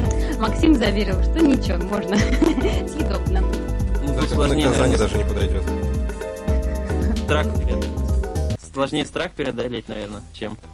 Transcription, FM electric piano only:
0.05 0.38 G3 medium
0.05 0.38 B3 medium
0.05 0.38 D4 medium
0.05 0.38 E4 medium
0.05 0.39 A4 loud
0.46 1.21 G3 medium
0.46 1.21 B3 medium
0.46 1.21 D4 medium
0.46 1.22 E4 medium
0.46 1.22 B4 loud
1.39 2.04 G3 medium
1.39 2.05 B3 medium
1.39 2.05 D4 medium
1.39 2.05 E4 medium
1.39 2.05 A4 loud
2.19 2.52 G3 medium
2.19 2.52 B3 medium
2.19 2.52 D4 medium
2.19 2.53 E4 medium
2.19 2.53 A4 loud
2.61 3.24 G3 medium
2.61 3.24 B3 medium
2.61 3.24 D4 medium
2.61 3.25 E4 medium
2.61 2.68 F4 medium
2.69 3.28 F#4 loud
3.41 4.16 G3 medium
3.41 4.16 B3 medium
3.41 4.16 D4 medium
3.41 4.16 E4 medium
3.41 4.17 B4 loud
4.33 4.66 G3 medium
4.33 4.66 A3 medium
4.33 4.67 C4 medium
4.33 4.67 D#4 medium
4.33 4.67 A4 loud
4.75 5.50 G3 medium
4.75 5.50 A3 medium
4.75 5.50 C4 medium
4.75 5.50 D#4 medium
4.75 5.51 A4 loud
5.67 6.33 G3 medium
5.67 6.33 A3 medium
5.67 6.33 C4 medium
5.67 6.34 D#4 medium
5.67 6.34 A4 loud
6.48 6.80 G3 medium
6.48 6.81 A3 medium
6.48 6.81 C4 medium
6.48 6.81 D#4 medium
6.48 6.81 A4 loud
6.89 7.53 G3 loud
6.89 7.53 A3 medium
6.89 7.53 C4 medium
6.89 7.53 D#4 medium
6.89 7.54 F#4 loud
7.70 8.44 G3 medium
7.70 8.44 A3 medium
7.70 8.45 C4 medium
7.70 8.45 D#4 medium
7.70 7.83 C5 loud
8.09 8.23 G4 medium
8.09 8.23 D#5 medium
8.24 8.36 A4 medium
8.24 8.35 F#5 medium
8.36 8.50 B4 medium
8.36 8.50 G5 medium
8.51 8.56 G4 medium
8.51 8.56 D#5 medium

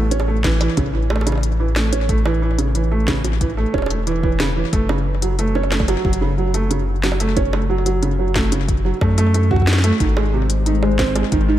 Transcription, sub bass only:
0.00 0.69 A1 loud
0.77 3.66 A1 loud
3.74 4.65 E1 loud
4.73 5.97 F#1 loud
6.05 8.93 F#1 loud
9.01 9.92 F#2 loud
10.00 11.24 G#1 loud
11.32 11.59 G#1 loud

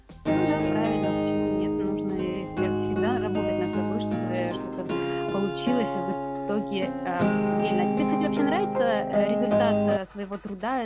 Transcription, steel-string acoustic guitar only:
0.25 2.53 G#2 medium
0.25 4.88 D#3 soft
0.25 2.18 C4 soft
0.25 1.03 D#4 soft
0.25 0.64 G4 soft
0.65 0.84 F4 soft
0.84 2.57 G#4 soft
1.03 2.53 D#4 soft
2.19 2.60 C4 soft
2.57 3.72 G#2 soft
2.57 2.95 F#4 soft
2.96 4.84 F#4 soft
3.35 4.84 D#4 soft
3.73 4.12 G#2 soft
4.11 4.50 A#2 soft
4.51 4.89 C3 soft
4.89 7.15 C#3 medium
4.89 5.27 F4 medium
5.28 7.20 F4 soft
5.66 7.15 C#4 soft
6.82 7.21 C4 soft
7.19 9.46 C3 medium
7.19 9.97 D#3 soft
7.19 9.12 G#3 soft
7.19 7.96 C4 soft
7.19 7.58 G4 soft
7.59 9.47 G4 soft
7.97 9.89 C4 soft
9.13 9.90 G#3 soft
9.51 9.97 G#2 medium
9.51 9.97 G4 medium
9.90 9.97 C4 soft

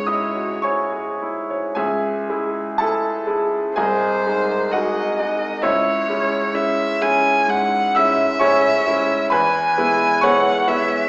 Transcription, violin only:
0.00 0.65 C#5 soft
3.77 4.73 C5 medium
4.72 5.17 D#5 soft
5.19 5.65 D#5 soft
5.63 6.57 C#5 soft
6.55 7.04 E5 medium
7.02 7.51 G#5 medium
7.49 7.98 F#5 medium
7.97 9.32 E5 medium
9.33 10.25 G#5 medium
10.24 10.70 F#5 medium
10.68 11.09 E5 medium

